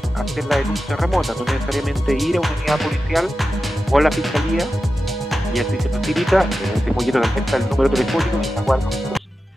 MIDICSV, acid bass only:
0, 0, Header, 1, 2, 480
1, 0, Start_track
1, 0, Key_signature, 5, "minor"
1, 0, Tempo, 480000
1, 995, Time_signature, 4, 2, 24, 8
1, 9174, End_track
2, 0, Start_track
2, 0, Title_t, "Acid bass"
2, 0, Program_c, 0, 38
2, 35, Note_on_c, 0, 47, 83
2, 76, Note_off_c, 0, 47, 0
2, 161, Note_on_c, 0, 56, 75
2, 274, Note_on_c, 0, 46, 72
2, 289, Note_off_c, 0, 56, 0
2, 378, Note_off_c, 0, 46, 0
2, 400, Note_on_c, 0, 47, 72
2, 463, Note_off_c, 0, 47, 0
2, 515, Note_on_c, 0, 46, 100
2, 584, Note_off_c, 0, 46, 0
2, 640, Note_on_c, 0, 56, 100
2, 755, Note_on_c, 0, 42, 72
2, 770, Note_off_c, 0, 56, 0
2, 796, Note_off_c, 0, 42, 0
2, 880, Note_on_c, 0, 44, 104
2, 944, Note_off_c, 0, 44, 0
2, 995, Note_on_c, 0, 44, 80
2, 1036, Note_off_c, 0, 44, 0
2, 1121, Note_on_c, 0, 42, 78
2, 1215, Note_off_c, 0, 42, 0
2, 1236, Note_on_c, 0, 47, 74
2, 1277, Note_off_c, 0, 47, 0
2, 1360, Note_on_c, 0, 49, 77
2, 1398, Note_off_c, 0, 49, 0
2, 1475, Note_on_c, 0, 44, 80
2, 1579, Note_off_c, 0, 44, 0
2, 1600, Note_on_c, 0, 56, 105
2, 1664, Note_off_c, 0, 56, 0
2, 1715, Note_on_c, 0, 44, 77
2, 1784, Note_off_c, 0, 44, 0
2, 1841, Note_on_c, 0, 44, 100
2, 1904, Note_off_c, 0, 44, 0
2, 1955, Note_on_c, 0, 47, 82
2, 1996, Note_off_c, 0, 47, 0
2, 2080, Note_on_c, 0, 56, 73
2, 2144, Note_off_c, 0, 56, 0
2, 2194, Note_on_c, 0, 44, 76
2, 2236, Note_off_c, 0, 44, 0
2, 2320, Note_on_c, 0, 44, 73
2, 2383, Note_off_c, 0, 44, 0
2, 2434, Note_on_c, 0, 44, 81
2, 2504, Note_off_c, 0, 44, 0
2, 2560, Note_on_c, 0, 44, 75
2, 2598, Note_off_c, 0, 44, 0
2, 2674, Note_on_c, 0, 51, 100
2, 2778, Note_off_c, 0, 51, 0
2, 2800, Note_on_c, 0, 44, 76
2, 2863, Note_off_c, 0, 44, 0
2, 2915, Note_on_c, 0, 44, 78
2, 2956, Note_off_c, 0, 44, 0
2, 3041, Note_on_c, 0, 42, 80
2, 3135, Note_off_c, 0, 42, 0
2, 3155, Note_on_c, 0, 47, 77
2, 3196, Note_off_c, 0, 47, 0
2, 3280, Note_on_c, 0, 49, 79
2, 3318, Note_off_c, 0, 49, 0
2, 3394, Note_on_c, 0, 44, 84
2, 3498, Note_off_c, 0, 44, 0
2, 3520, Note_on_c, 0, 56, 102
2, 3583, Note_off_c, 0, 56, 0
2, 3635, Note_on_c, 0, 44, 74
2, 3704, Note_off_c, 0, 44, 0
2, 3760, Note_on_c, 0, 44, 100
2, 3824, Note_off_c, 0, 44, 0
2, 3874, Note_on_c, 0, 47, 81
2, 3916, Note_off_c, 0, 47, 0
2, 4000, Note_on_c, 0, 56, 74
2, 4114, Note_on_c, 0, 46, 75
2, 4129, Note_off_c, 0, 56, 0
2, 4218, Note_off_c, 0, 46, 0
2, 4240, Note_on_c, 0, 47, 76
2, 4303, Note_off_c, 0, 47, 0
2, 4354, Note_on_c, 0, 46, 99
2, 4424, Note_off_c, 0, 46, 0
2, 4481, Note_on_c, 0, 56, 97
2, 4595, Note_on_c, 0, 42, 73
2, 4610, Note_off_c, 0, 56, 0
2, 4636, Note_off_c, 0, 42, 0
2, 4720, Note_on_c, 0, 44, 102
2, 4784, Note_off_c, 0, 44, 0
2, 4835, Note_on_c, 0, 44, 83
2, 4876, Note_off_c, 0, 44, 0
2, 4961, Note_on_c, 0, 42, 79
2, 5055, Note_off_c, 0, 42, 0
2, 5075, Note_on_c, 0, 47, 77
2, 5117, Note_off_c, 0, 47, 0
2, 5201, Note_on_c, 0, 49, 77
2, 5239, Note_off_c, 0, 49, 0
2, 5315, Note_on_c, 0, 44, 83
2, 5419, Note_off_c, 0, 44, 0
2, 5441, Note_on_c, 0, 56, 100
2, 5504, Note_off_c, 0, 56, 0
2, 5556, Note_on_c, 0, 44, 74
2, 5625, Note_off_c, 0, 44, 0
2, 5682, Note_on_c, 0, 44, 98
2, 5744, Note_off_c, 0, 44, 0
2, 5795, Note_on_c, 0, 47, 83
2, 5837, Note_off_c, 0, 47, 0
2, 5921, Note_on_c, 0, 56, 77
2, 6036, Note_on_c, 0, 46, 77
2, 6051, Note_off_c, 0, 56, 0
2, 6139, Note_off_c, 0, 46, 0
2, 6161, Note_on_c, 0, 47, 77
2, 6224, Note_off_c, 0, 47, 0
2, 6275, Note_on_c, 0, 46, 99
2, 6344, Note_off_c, 0, 46, 0
2, 6401, Note_on_c, 0, 56, 97
2, 6516, Note_on_c, 0, 42, 74
2, 6531, Note_off_c, 0, 56, 0
2, 6557, Note_off_c, 0, 42, 0
2, 6642, Note_on_c, 0, 44, 103
2, 6704, Note_off_c, 0, 44, 0
2, 6756, Note_on_c, 0, 44, 84
2, 6797, Note_off_c, 0, 44, 0
2, 6881, Note_on_c, 0, 42, 76
2, 6975, Note_off_c, 0, 42, 0
2, 6995, Note_on_c, 0, 47, 75
2, 7037, Note_off_c, 0, 47, 0
2, 7121, Note_on_c, 0, 49, 80
2, 7159, Note_off_c, 0, 49, 0
2, 7236, Note_on_c, 0, 44, 79
2, 7339, Note_off_c, 0, 44, 0
2, 7361, Note_on_c, 0, 56, 101
2, 7424, Note_off_c, 0, 56, 0
2, 7475, Note_on_c, 0, 44, 75
2, 7544, Note_off_c, 0, 44, 0
2, 7601, Note_on_c, 0, 44, 102
2, 7664, Note_off_c, 0, 44, 0
2, 7714, Note_on_c, 0, 47, 81
2, 7756, Note_off_c, 0, 47, 0
2, 7841, Note_on_c, 0, 56, 77
2, 7954, Note_on_c, 0, 46, 74
2, 7969, Note_off_c, 0, 56, 0
2, 8059, Note_off_c, 0, 46, 0
2, 8081, Note_on_c, 0, 47, 76
2, 8144, Note_off_c, 0, 47, 0
2, 8195, Note_on_c, 0, 46, 99
2, 8264, Note_off_c, 0, 46, 0
2, 8321, Note_on_c, 0, 56, 100
2, 8435, Note_on_c, 0, 42, 74
2, 8450, Note_off_c, 0, 56, 0
2, 8477, Note_off_c, 0, 42, 0
2, 8561, Note_on_c, 0, 44, 102
2, 8624, Note_off_c, 0, 44, 0
2, 8675, Note_on_c, 0, 44, 82
2, 8716, Note_off_c, 0, 44, 0
2, 8800, Note_on_c, 0, 42, 76
2, 8895, Note_off_c, 0, 42, 0
2, 8915, Note_on_c, 0, 47, 78
2, 8957, Note_off_c, 0, 47, 0
2, 9040, Note_on_c, 0, 49, 80
2, 9078, Note_off_c, 0, 49, 0
2, 9174, End_track
0, 0, End_of_file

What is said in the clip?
hacer la denuncia remota, no necesariamente ir a una unidad policial o a la fiscalía y así se facilita. En ese folleto también está el número telefónico en el cual nosotros